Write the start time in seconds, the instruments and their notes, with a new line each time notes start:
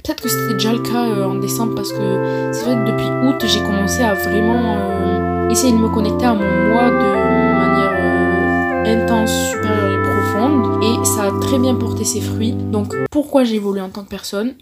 0.22 baritone saxophone C3, clarinet A4
0.63 clarinet E4 G4
1.04 baritone saxophone C3
1.46 clarinet E4
1.87 baritone saxophone C3, tenor saxophone A4, clarinet C5
2.29 clarinet E4
2.65 baritone saxophone C3, tenor saxophone G4, clarinet E5
3.04 clarinet E4
3.40 baritone saxophone F2, tenor saxophone F4, clarinet F4 D5
3.79 clarinet F4
4.15 baritone saxophone F2
4.52 clarinet F4 B4
4.88 baritone saxophone F2, clarinet A4
5.24 clarinet F4
5.61 baritone saxophone F2, tenor saxophone E4
5.99 tenor saxophone D4, clarinet F4
6.38 baritone saxophone E2, tenor saxophone E4, clarinet C5
6.75 clarinet C4, tenor saxophone G4
7.14 baritone saxophone E2, tenor saxophone A4, clarinet E5
7.51 clarinet C4, tenor saxophone G4
7.90 baritone saxophone F2, clarinet C4 D5, tenor saxophone F4
8.30 clarinet C4
8.71 baritone saxophone F2, clarinet C5
9.11 clarinet C4
9.53 baritone saxophone G2, tenor saxophone E4, clarinet A4
9.95 clarinet C4
10.38 baritone saxophone G2, clarinet G4
10.82 clarinet C4
11.23 baritone saxophone G2, clarinet B3
11.65 clarinet B3
12.07 baritone saxophone G2
12.48 clarinet B3
12.90 baritone saxophone C3, tenor saxophone C4, clarinet G4 A4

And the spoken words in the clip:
Peut-être que c'était déjà le cas euh, en décembre parce que c'est vrai que depuis août, j'ai commencé à vraiment euh, essayer de me connecter à mon moi de manière euh, intense, supérieure et profonde. Et ça a très bien porté ses fruits. Donc pourquoi j'ai évolué en tant que personne?